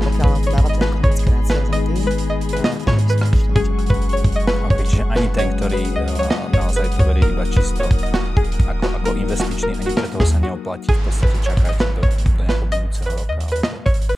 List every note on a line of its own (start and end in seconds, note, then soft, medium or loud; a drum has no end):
0.00 0.22 G#1 loud
0.00 1.69 D#3 medium
0.00 1.71 G#3 medium
0.00 1.73 B3 medium
0.00 1.74 D#4 medium
0.00 0.22 G#4 loud
0.00 1.76 G#4 medium
0.00 7.18 G#4 medium
0.00 3.52 D#5 medium
0.00 3.52 B5 medium
0.00 snare medium
0.12 closed hi-hat medium
0.20 0.57 G#1 loud
0.20 kick loud
0.20 closed hi-hat medium
0.24 0.44 B4 medium
0.24 closed hi-hat medium
0.35 closed hi-hat medium
0.43 0.67 C#5 medium
0.43 closed hi-hat medium
0.50 closed hi-hat medium
0.58 1.02 G#1 loud
0.58 kick loud
0.58 closed hi-hat medium
0.66 0.80 D#5 medium
0.66 closed hi-hat medium
0.73 closed hi-hat soft
0.81 1.02 B4 medium
0.81 snare loud
1.03 1.26 G#1 loud
1.03 1.47 C#5 medium
1.03 kick loud
1.03 closed hi-hat soft
1.12 closed hi-hat medium
1.19 closed hi-hat medium
1.27 2.60 G#1 loud
1.27 kick medium
1.27 closed hi-hat medium
1.50 1.70 B4 medium
1.50 snare medium
1.69 3.50 D#3 medium
1.69 3.51 G#3 medium
1.69 3.52 B3 medium
1.69 2.05 D#5 loud
1.69 closed hi-hat medium
1.74 3.53 D#4 medium
1.74 3.54 G#4 medium
1.95 closed hi-hat soft
1.95 open hi-hat medium
2.03 2.27 B4 medium
2.03 closed hi-hat medium
2.11 closed hi-hat medium
2.18 closed hi-hat medium
2.30 2.50 D#5 medium
2.41 closed hi-hat medium
2.49 closed hi-hat medium
2.53 2.63 B4 medium
2.53 closed hi-hat medium
2.64 2.85 D#5 loud
2.64 snare loud
2.72 closed hi-hat medium
2.79 closed hi-hat medium
2.87 3.31 G#2 loud
2.87 3.08 C#5 medium
2.87 kick medium
2.87 snare medium
2.99 closed hi-hat medium
3.10 3.53 B4 medium
3.10 closed hi-hat soft
3.18 cross-stick loud
3.18 closed hi-hat medium
3.25 closed hi-hat medium
3.33 3.55 G#1 loud
3.33 kick medium
3.33 closed hi-hat medium
3.52 3.89 F#1 loud
3.52 5.33 F#3 medium
3.52 5.34 G#3 medium
3.52 5.35 C#4 medium
3.52 3.88 G#4 loud
3.52 10.85 F#5 medium
3.52 5.37 C#6 medium
3.52 kick loud
3.52 closed hi-hat medium
3.58 5.36 F#4 medium
3.58 5.37 G#4 medium
3.79 closed hi-hat medium
3.86 4.23 F#1 loud
3.86 4.10 B4 medium
3.86 kick loud
3.86 closed hi-hat medium
3.94 closed hi-hat medium
4.02 closed hi-hat medium
4.09 4.33 C#5 medium
4.09 closed hi-hat medium
4.17 closed hi-hat medium
4.24 4.68 F#1 loud
4.24 kick loud
4.24 closed hi-hat medium
4.32 4.46 D#5 medium
4.32 closed hi-hat medium
4.40 closed hi-hat soft
4.47 4.68 B4 medium
4.47 snare loud
4.70 4.92 F#1 loud
4.70 5.13 C#5 medium
4.70 kick loud
4.70 closed hi-hat soft
4.78 closed hi-hat medium
4.86 closed hi-hat medium
4.93 5.98 F#1 loud
4.93 kick medium
4.93 closed hi-hat medium
5.16 5.36 B4 medium
5.16 snare medium
5.35 7.17 F#3 medium
5.35 7.18 G#3 medium
5.35 7.18 C#4 medium
5.35 5.71 C#5 loud
5.35 10.85 D#6 loud
5.35 closed hi-hat medium
5.41 7.19 F#4 medium
5.41 7.20 B4 medium
5.62 closed hi-hat medium
5.70 5.94 B4 medium
5.70 closed hi-hat medium
5.77 closed hi-hat medium
5.85 closed hi-hat medium
5.96 6.29 C#2 loud
5.96 6.16 D#5 medium
6.08 closed hi-hat medium
6.15 6.29 C#5 medium
6.15 closed hi-hat medium
6.23 closed hi-hat medium
6.30 6.51 D#5 loud
6.30 snare loud
6.53 6.97 F#1 loud
6.53 6.74 C#5 loud
6.53 kick loud
6.53 closed hi-hat medium
6.61 closed hi-hat medium
6.69 closed hi-hat medium
6.76 6.97 B4 medium
6.76 closed hi-hat soft
6.84 closed hi-hat medium
6.92 closed hi-hat medium
6.99 7.21 C#2 loud
6.99 7.20 C#5 medium
6.99 kick medium
6.99 closed hi-hat medium
7.18 7.55 D#1 loud
7.18 9.00 F#3 medium
7.18 9.01 A#3 medium
7.18 9.02 D#4 medium
7.18 7.54 A#4 loud
7.18 10.85 A#4 medium
7.18 kick loud
7.18 closed hi-hat medium
7.24 9.03 F#4 medium
7.24 9.04 A#4 medium
7.45 closed hi-hat medium
7.53 7.90 D#1 loud
7.53 kick loud
7.53 closed hi-hat medium
7.57 7.77 B4 medium
7.57 closed hi-hat medium
7.68 closed hi-hat medium
7.76 8.00 C#5 medium
7.76 closed hi-hat medium
7.83 closed hi-hat medium
7.91 8.35 D#1 loud
7.91 kick loud
7.91 closed hi-hat medium
7.99 closed hi-hat medium
8.03 8.13 D#5 medium
8.03 closed hi-hat soft
8.14 8.34 F#4 loud
8.14 snare loud
8.37 8.59 D#1 loud
8.37 8.80 G#4 medium
8.37 kick loud
8.37 closed hi-hat soft
8.44 closed hi-hat medium
8.52 closed hi-hat medium
8.60 9.93 D#1 loud
8.60 kick medium
8.60 closed hi-hat medium
8.82 9.03 F#4 medium
8.82 snare medium
9.02 10.83 F#3 medium
9.02 10.84 A#3 medium
9.02 10.85 D#4 medium
9.02 9.38 A#4 loud
9.02 closed hi-hat medium
9.07 10.86 F#4 medium
9.07 10.87 A#4 medium
9.28 closed hi-hat soft
9.28 open hi-hat medium
9.36 9.60 F#4 medium
9.36 snare medium
9.36 closed hi-hat medium
9.44 closed hi-hat medium
9.51 closed hi-hat medium
9.63 9.83 A#4 medium
9.74 closed hi-hat medium
9.82 closed hi-hat medium
9.86 9.96 F#4 medium
9.86 closed hi-hat medium
9.97 10.17 A#4 loud
9.97 snare loud
10.05 closed hi-hat medium
10.12 closed hi-hat soft
10.20 10.42 D#2 loud
10.20 10.40 G#4 medium
10.20 kick medium
10.20 snare medium
10.31 closed hi-hat medium
10.43 10.86 F#4 medium
10.89 11.22 G#1 loud
10.89 11.21 G#4 loud
10.89 kick loud
10.89 closed hi-hat medium
10.89 downlifter medium
11.12 closed hi-hat medium
11.19 11.56 G#1 loud
11.19 11.43 B4 medium
11.19 kick medium
11.19 closed hi-hat medium
11.27 closed hi-hat medium
11.34 closed hi-hat medium
11.42 11.66 C#5 medium
11.42 closed hi-hat medium
11.50 closed hi-hat medium
11.57 12.01 G#1 loud
11.57 kick loud
11.57 closed hi-hat medium
11.65 11.79 D#5 medium
11.65 closed hi-hat medium
11.73 closed hi-hat soft
11.80 12.01 B4 medium
11.80 snare loud
12.03 12.25 G#1 loud
12.03 12.46 C#5 medium
12.03 kick medium
12.03 closed hi-hat soft
12.11 closed hi-hat medium
12.18 closed hi-hat medium
12.26 13.31 G#1 loud
12.26 kick medium
12.26 closed hi-hat medium
12.49 12.69 B4 medium
12.49 snare medium
12.72 13.04 D#5 loud
12.72 closed hi-hat medium
12.95 closed hi-hat medium
13.02 13.26 B4 medium
13.02 closed hi-hat medium
13.10 closed hi-hat medium
13.18 closed hi-hat medium
13.29 13.62 D#2 loud
13.29 13.49 D#5 medium
13.40 closed hi-hat medium
13.48 13.62 B4 medium
13.48 closed hi-hat medium
13.56 closed hi-hat medium
13.63 13.84 D#5 medium
13.63 snare loud
13.86 14.15 G#1 loud
13.86 14.06 C#5 medium
13.86 kick medium
13.86 cross-stick medium
13.86 closed hi-hat medium
13.94 closed hi-hat medium
14.02 closed hi-hat medium
14.09 14.15 B4 medium
14.09 closed hi-hat soft